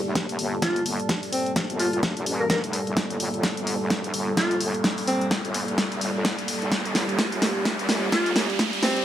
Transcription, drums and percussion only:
0.15 kick loud
0.15 snare soft
0.15 closed hi-hat medium
0.29 closed hi-hat medium
0.39 open hi-hat loud
0.62 kick loud
0.62 snare soft
0.62 closed hi-hat medium
0.76 closed hi-hat soft
0.86 open hi-hat loud
1.00 closed hi-hat soft
1.09 kick loud
1.09 snare medium
1.09 closed hi-hat medium
1.23 open hi-hat medium
1.33 open hi-hat loud
1.46 closed hi-hat soft
1.56 kick loud
1.56 snare medium
1.56 closed hi-hat medium
1.70 closed hi-hat medium
1.80 open hi-hat loud
1.93 closed hi-hat soft
2.03 kick loud
2.03 snare medium
2.03 closed hi-hat medium
2.17 closed hi-hat medium
2.26 open hi-hat loud
2.50 kick loud
2.50 snare medium
2.50 closed hi-hat medium
2.64 closed hi-hat soft
2.73 open hi-hat loud
2.87 closed hi-hat soft
2.97 kick loud
2.97 snare medium
2.97 closed hi-hat medium
3.10 closed hi-hat soft
3.20 open hi-hat loud
3.34 closed hi-hat soft
3.43 kick loud
3.43 snare medium
3.43 closed hi-hat medium
3.57 closed hi-hat medium
3.67 open hi-hat loud
3.90 kick loud
3.90 snare medium
3.90 closed hi-hat medium
4.04 closed hi-hat soft
4.14 open hi-hat loud
4.37 kick loud
4.37 snare medium
4.37 closed hi-hat medium
4.51 closed hi-hat soft
4.61 open hi-hat loud
4.74 closed hi-hat soft
4.84 kick loud
4.84 snare medium
4.84 closed hi-hat medium
4.98 open hi-hat medium
5.08 open hi-hat loud
5.21 closed hi-hat soft
5.31 kick loud
5.31 snare medium
5.31 closed hi-hat medium
5.45 closed hi-hat soft
5.54 open hi-hat loud
5.68 closed hi-hat soft
5.78 kick loud
5.78 snare medium
5.78 closed hi-hat medium
5.92 closed hi-hat soft
6.01 open hi-hat loud
6.25 kick loud
6.25 snare medium
6.25 closed hi-hat medium
6.39 closed hi-hat soft
6.48 open hi-hat loud
6.62 closed hi-hat soft
6.72 kick loud
6.72 snare medium
6.72 closed hi-hat medium
6.85 closed hi-hat soft
6.95 snare medium
6.95 open hi-hat loud
7.09 closed hi-hat soft
7.19 kick loud
7.19 snare medium
7.19 closed hi-hat medium
7.32 closed hi-hat medium
7.42 snare medium
7.42 open hi-hat loud
7.65 kick loud
7.65 snare medium
7.65 closed hi-hat medium
7.79 closed hi-hat soft
7.89 snare medium
7.89 open hi-hat loud
8.12 kick loud
8.12 snare medium
8.12 closed hi-hat medium
8.26 closed hi-hat soft
8.36 snare medium
8.36 open hi-hat loud
8.50 closed hi-hat soft
8.59 kick loud
8.59 snare medium
8.59 closed hi-hat medium
8.73 open hi-hat medium
8.83 snare medium
8.83 open hi-hat loud
8.96 closed hi-hat soft

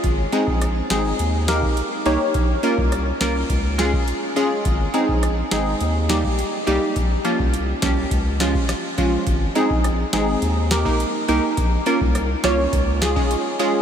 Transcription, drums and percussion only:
0.04 kick loud
0.04 closed hi-hat medium
0.32 closed hi-hat medium
0.47 kick medium
0.61 cross-stick medium
0.61 closed hi-hat medium
0.90 snare loud
0.90 closed hi-hat soft
1.19 closed hi-hat medium
1.48 snare loud
1.48 closed hi-hat soft
1.62 kick loud
1.77 closed hi-hat medium
2.06 closed hi-hat medium
2.34 kick loud
2.34 closed hi-hat medium
2.63 closed hi-hat medium
2.78 kick medium
2.92 cross-stick medium
2.92 closed hi-hat medium
3.21 snare loud
3.21 closed hi-hat soft
3.50 kick medium
3.50 closed hi-hat medium
3.79 snare loud
3.79 closed hi-hat soft
3.93 kick loud
4.08 closed hi-hat medium
4.36 closed hi-hat medium
4.65 kick loud
4.65 closed hi-hat medium
4.94 closed hi-hat medium
5.09 kick medium
5.23 cross-stick medium
5.23 closed hi-hat medium
5.51 snare loud
5.51 closed hi-hat soft
5.81 closed hi-hat medium
6.09 snare loud
6.09 closed hi-hat soft
6.24 kick loud
6.39 closed hi-hat medium
6.67 closed hi-hat medium
6.96 kick loud
6.96 closed hi-hat medium
7.25 closed hi-hat medium
7.39 kick medium
7.54 closed hi-hat medium
7.82 kick medium
7.82 snare loud
7.82 closed hi-hat soft
8.11 kick medium
8.11 closed hi-hat medium
8.40 snare loud
8.40 closed hi-hat soft
8.55 kick loud
8.69 cross-stick medium
8.69 snare medium
8.69 closed hi-hat medium
8.98 kick medium
8.98 closed hi-hat medium
9.27 kick loud
9.27 closed hi-hat medium
9.55 closed hi-hat medium
9.70 kick medium
9.84 cross-stick medium
9.84 closed hi-hat medium
10.13 snare loud
10.13 closed hi-hat medium
10.42 closed hi-hat medium
10.71 snare loud
10.71 closed hi-hat medium
10.85 kick loud
11.00 closed hi-hat medium
11.28 closed hi-hat medium
11.57 kick loud
11.57 closed hi-hat medium
11.86 closed hi-hat medium
12.01 kick loud
12.15 cross-stick medium
12.15 closed hi-hat medium
12.44 snare loud
12.44 closed hi-hat soft
12.73 kick medium
12.73 closed hi-hat medium
13.02 snare loud
13.02 closed hi-hat medium
13.16 kick loud
13.31 closed hi-hat medium
13.59 closed hi-hat medium

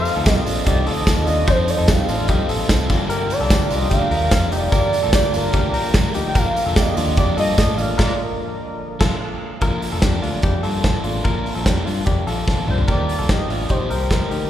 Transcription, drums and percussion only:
0.05 open hi-hat medium
0.05 tambourine medium
0.26 kick loud
0.26 snare loud
0.26 closed hi-hat medium
0.26 tambourine medium
0.46 open hi-hat medium
0.46 tambourine medium
0.66 kick loud
0.66 closed hi-hat medium
0.66 tambourine soft
0.87 open hi-hat medium
1.07 kick loud
1.07 snare loud
1.07 closed hi-hat medium
1.07 tambourine medium
1.27 open hi-hat medium
1.27 tambourine medium
1.48 kick loud
1.48 closed hi-hat medium
1.48 tambourine soft
1.68 open hi-hat medium
1.68 tambourine medium
1.88 kick loud
1.88 snare loud
1.88 closed hi-hat medium
1.88 tambourine medium
2.09 open hi-hat medium
2.09 tambourine medium
2.28 kick loud
2.28 closed hi-hat medium
2.28 tambourine soft
2.49 open hi-hat medium
2.49 tambourine soft
2.69 kick loud
2.69 snare loud
2.69 closed hi-hat medium
2.69 tambourine medium
2.90 kick loud
2.90 tambourine medium
2.90 crash medium
3.10 closed hi-hat medium
3.10 tambourine medium
3.30 open hi-hat medium
3.30 tambourine medium
3.50 kick loud
3.50 snare loud
3.50 closed hi-hat medium
3.50 tambourine medium
3.71 open hi-hat medium
3.71 tambourine medium
3.91 kick loud
3.91 closed hi-hat medium
3.91 tambourine soft
4.11 open hi-hat medium
4.31 kick loud
4.31 snare loud
4.31 closed hi-hat medium
4.31 tambourine medium
4.52 open hi-hat medium
4.52 tambourine soft
4.72 kick loud
4.72 closed hi-hat medium
4.72 tambourine medium
4.93 open hi-hat medium
4.93 tambourine medium
5.13 kick loud
5.13 snare loud
5.13 closed hi-hat medium
5.13 tambourine medium
5.34 open hi-hat medium
5.34 tambourine medium
5.53 kick loud
5.53 closed hi-hat medium
5.53 tambourine soft
5.74 open hi-hat medium
5.94 kick loud
5.94 snare loud
5.94 closed hi-hat medium
5.94 tambourine medium
6.14 open hi-hat medium
6.14 tambourine soft
6.35 kick loud
6.35 closed hi-hat medium
6.35 tambourine medium
6.56 open hi-hat medium
6.56 tambourine medium
6.76 kick loud
6.76 snare loud
6.76 closed hi-hat medium
6.76 tambourine medium
6.97 open hi-hat medium
6.97 tambourine medium
7.17 kick loud
7.17 closed hi-hat medium
7.17 tambourine soft
7.38 open hi-hat medium
7.38 tambourine soft
7.58 kick loud
7.58 snare loud
7.58 closed hi-hat medium
7.58 tambourine medium
7.78 open hi-hat medium
7.78 tambourine soft
7.99 kick loud
7.99 snare medium
7.99 crash medium
9.00 kick loud
9.00 snare medium
9.00 crash medium
9.61 kick loud
9.61 closed hi-hat medium
9.82 open hi-hat medium
10.02 kick loud
10.02 snare loud
10.02 closed hi-hat medium
10.23 open hi-hat medium
10.42 kick loud
10.42 closed hi-hat medium
10.63 open hi-hat medium
10.84 kick loud
10.84 snare medium
10.84 closed hi-hat medium
11.04 open hi-hat medium
11.25 kick medium
11.25 closed hi-hat medium
11.46 open hi-hat medium
11.66 kick loud
11.66 snare loud
11.66 closed hi-hat medium
11.87 open hi-hat medium
12.06 kick medium
12.06 closed hi-hat medium
12.27 open hi-hat medium
12.48 kick loud
12.48 snare soft
12.58 high tom medium
12.68 mid tom medium
12.78 floor tom medium
12.88 kick loud
12.88 closed hi-hat medium
13.09 open hi-hat medium
13.29 kick loud
13.29 snare loud
13.29 closed hi-hat medium
13.50 open hi-hat medium
13.69 kick medium
13.69 closed hi-hat medium
13.90 open hi-hat medium
14.11 kick loud
14.11 snare medium
14.11 closed hi-hat medium
14.31 open hi-hat medium

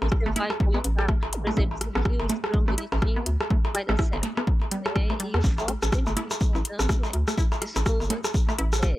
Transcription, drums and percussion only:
0.02 cross-stick soft
0.02 percussion blips medium
0.12 kick loud
0.12 cross-stick medium
0.26 percussion blips soft
0.36 closed hi-hat medium
0.36 percussion blips medium
0.50 cross-stick medium
0.50 percussion blips medium
0.60 kick loud
0.74 percussion blips medium
0.84 closed hi-hat medium
0.99 cross-stick medium
0.99 percussion blips soft
1.09 kick loud
1.09 cross-stick medium
1.23 percussion blips medium
1.33 closed hi-hat medium
1.47 cross-stick soft
1.47 percussion blips medium
1.57 kick loud
1.71 percussion blips soft
1.81 cross-stick medium
1.81 closed hi-hat medium
1.95 cross-stick medium
1.95 percussion blips medium
2.05 kick loud
2.05 cross-stick medium
2.20 percussion blips medium
2.30 closed hi-hat medium
2.30 percussion blips medium
2.44 cross-stick medium
2.44 percussion blips soft
2.54 kick loud
2.68 percussion blips medium
2.78 closed hi-hat medium
2.92 cross-stick soft
2.92 percussion blips medium
3.02 kick loud
3.02 cross-stick medium
3.16 percussion blips soft
3.26 closed hi-hat medium
3.41 cross-stick medium
3.41 percussion blips medium
3.50 kick loud
3.65 percussion blips medium
3.75 cross-stick medium
3.75 closed hi-hat medium
3.89 cross-stick medium
3.89 percussion blips soft
3.99 kick loud
3.99 cross-stick loud
4.13 percussion blips medium
4.23 closed hi-hat medium
4.23 percussion blips medium
4.37 cross-stick soft
4.37 percussion blips medium
4.47 kick loud
4.62 percussion blips soft
4.71 closed hi-hat medium
4.86 cross-stick medium
4.86 percussion blips medium
4.96 kick loud
4.96 cross-stick medium
5.10 percussion blips medium
5.20 closed hi-hat medium
5.34 cross-stick medium
5.34 percussion blips soft
5.44 kick loud
5.44 shekere medium
5.58 percussion blips medium
5.58 shekere soft
5.68 cross-stick medium
5.68 closed hi-hat medium
5.83 cross-stick medium
5.83 percussion blips soft
5.83 shekere medium
5.92 kick loud
5.92 cross-stick loud
5.92 shekere medium
6.07 percussion blips medium
6.07 shekere soft
6.17 closed hi-hat medium
6.17 percussion blips medium
6.31 cross-stick soft
6.31 percussion blips medium
6.31 shekere medium
6.41 kick loud
6.41 shekere medium
6.55 percussion blips soft
6.55 shekere soft
6.65 closed hi-hat loud
6.79 cross-stick medium
6.79 percussion blips medium
6.79 shekere medium
6.89 kick loud
6.89 cross-stick loud
6.89 shekere medium
7.03 percussion blips medium
7.03 shekere soft
7.13 closed hi-hat medium
7.28 cross-stick medium
7.28 percussion blips soft
7.28 shekere medium
7.38 kick loud
7.38 shekere medium
7.52 percussion blips medium
7.52 shekere soft
7.62 cross-stick medium
7.62 closed hi-hat medium
7.76 cross-stick soft
7.76 percussion blips medium
7.76 shekere medium
7.86 kick loud
7.86 cross-stick loud
7.86 shekere medium
8.00 percussion blips soft
8.00 shekere soft
8.10 closed hi-hat loud
8.10 percussion blips medium
8.24 cross-stick medium
8.24 percussion blips medium
8.24 shekere medium
8.34 kick loud
8.34 shekere medium
8.49 percussion blips medium
8.49 shekere soft
8.59 closed hi-hat loud
8.73 cross-stick medium
8.73 percussion blips soft
8.73 shekere medium
8.82 kick loud
8.82 cross-stick loud
8.82 shekere medium

